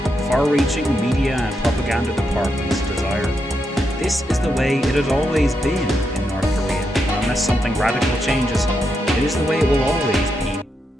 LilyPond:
<<
  \new Staff \with { instrumentName = "Violin section" } { \time 4/4 \key gis \dorian \tempo 4 = 113 r1 | r1 | r1 | dis'16 r16 dis'8 r16 fis'8 r16 fis'8 r16 fis'8 r16 <gis gis'>8 |
r16 eis'8 r16 fis'8 r16 <gis gis'>2 r16 | }
  \new Staff \with { instrumentName = "Grand piano" } { \time 4/4 \key gis \dorian <gis, b dis' gis' dis''>4. <gis, b dis' gis' dis''>2~ <gis, b dis' gis' dis''>8 | <cis cis' eis' gis' eis''>4. <cis cis' eis' gis' eis''>2~ <cis cis' eis' gis' eis''>8 | <b, b dis' fis' dis''>4. <b, b dis' fis' dis''>2~ <b, b dis' fis' dis''>8 | <gis, b dis' gis' dis''>4. <gis, b dis' gis' dis''>2~ <gis, b dis' gis' dis''>8 |
<gis, b dis' gis' dis''>4. <gis, b dis' gis' dis''>2~ <gis, b dis' gis' dis''>8 | }
  \new Staff \with { instrumentName = "String section" } { \time 4/4 \key gis \dorian << { <dis b b'>1 | <eis cis' cis''>1 | <dis b b'>1 | <dis b b'>1~ |
<dis b b'>1 | } \\ { <gis gis'>1~ | <gis gis'>1 | <fis fis'>1 | <gis gis'>1~ |
<gis gis'>1 | } >> }
  \new Staff \with { instrumentName = "Analog synth bass" } { \clef bass \time 4/4 \key gis \dorian gis,,8 gis,,8 dis,8 dis,8 gis,,8 gis,,8 dis,8 dis,8 | cis,8 cis,8 cis,8 cis,8 cis,8 cis,8 gis,,8 cis,8 | b,,8 b,,8 fis,,8 fis,,8 b,,8 b,,8 b,,8 b,,8 | gis,,8 gis,,8 gis,,8 gis,,8 gis,,8 gis,,8 dis,8 gis,,8 |
gis,,8 gis,,8 dis,8 dis,8 gis,,8 gis,,8 dis,,8 dis,,8 | }
  \new DrumStaff \with { instrumentName = "Drums" } \drummode { \time 4/4 <hh bd>16 <cgho hh>16 hh16 hh16 <hh bd sn>16 hh16 hh16 <cgho hh>16 <hh bd>16 hh16 hh16 <hh sn>16 <hh bd sn>16 hh16 hh16 hh16 | <hh bd>16 <cgho hh>16 hh16 hh16 <hh bd sn>16 hh16 hh16 <cgho hh>16 <hh bd>16 hh16 hh16 hh16 <hh bd sn>16 hh16 hh16 hh16 | <hh bd>16 <cgho hh>16 hh16 hh16 <hh bd sn>16 hh16 <hh bd>16 <cgho hh>16 <hh bd>16 hh16 hh16 <hh sn>16 <hh bd sn>16 hh16 hh16 hh16 | <cymc hh bd>16 <cgho hh>16 hho16 hh16 <hc hh bd sn>16 hh16 <hc hho>16 hh16 <hh bd>16 hh16 hho16 hh16 <hc hh bd sn>16 hh16 hho16 hh16 |
<hh bd>16 <cgho hh>16 hho16 hh16 <hc hh bd sn>16 hh16 hho16 hh16 <hh bd>16 hh16 hho16 <hh sn>16 <hc hh bd sn>16 hh16 hho16 hh16 | }
>>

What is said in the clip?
far reaching media and propaganda departments desire. This is the way it had always been in North Korea, and unless something radical changes, it is the way it will always be.